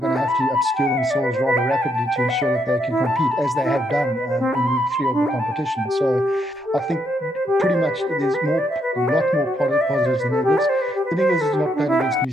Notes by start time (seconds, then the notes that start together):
0.00 E4
0.16 A5
0.28 B5
0.40 A5
0.53 B5
0.64 A5
0.75 G5
0.86 F#5
0.98 E5
1.10 D5
1.22 B4
1.33 C5
1.45 B4
1.58 G5
1.71 A5
1.82 G5
1.94 A5
2.07 G5
2.17 B4
2.29 F#5
2.42 D5
2.55 E5
2.66 D5
2.79 E5
2.91 E4
3.05 A5
3.17 B5
3.31 A5
3.43 B5
3.54 A5
3.64 E4
3.76 G5
3.90 B4
4.04 C5
4.15 B4
4.29 C5
4.40 C4
4.54 B5
4.67 C6
4.77 B5
4.90 C6
5.03 B5
5.14 D4
5.27 G5
5.40 A5
5.52 G5
5.64 A5
5.76 G5
5.87 G4
6.66 A4
6.78 G5
6.92 B4
7.06 C5
7.21 B4
7.34 C5
7.47 G4
7.62 D5
7.74 C5
7.86 B4
7.99 G4
8.09 B4
8.20 G4
8.34 B4
8.46 C5
8.58 D5
8.70 E5
8.82 B4
8.95 F#4
9.08 D5
9.20 C5
9.34 D5
9.45 F#4
9.57 C5
9.70 D5
9.81 E5
9.94 D5
10.06 C5
10.19 B4
10.30 A4
10.44 G4
10.58 D5
10.69 C5
10.82 B4
10.95 G4
11.05 B4
11.17 C5
11.30 B4
11.41 A4
11.53 G4
11.64 F#4
11.75 D4
11.87 E4
12.01 G5
12.12 F#5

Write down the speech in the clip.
going to have to upskill themselves rather rapidly to ensure that they can compete, as they have done um, in week three of the competition. So, I think pretty much there's more, a lot more positives than negatives. The negatives is not playing against New